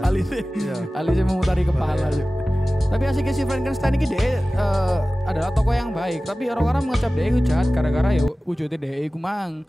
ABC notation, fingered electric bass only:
X:1
M:4/4
L:1/8
Q:"Swing 16ths" 1/4=87
K:F#dor
V:1 name="Fingered electric bass" clef=bass
F,,, z2 B,,, C,, F,,,2 F,,,- | F,,,3 B,,, F,,, F,,,3 | B,,, z2 D,, F,,, B,,,2 B,,, |]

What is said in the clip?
Alisnya, Iya. alisnya memutari kepala Bahaya. jo. Tapi asiknya si Frankenstein ini dia eh, adalah tokoh yang baik. Tapi orang-orang mengecap dia itu jahat gara-gara ya wujudnya dia itu mang.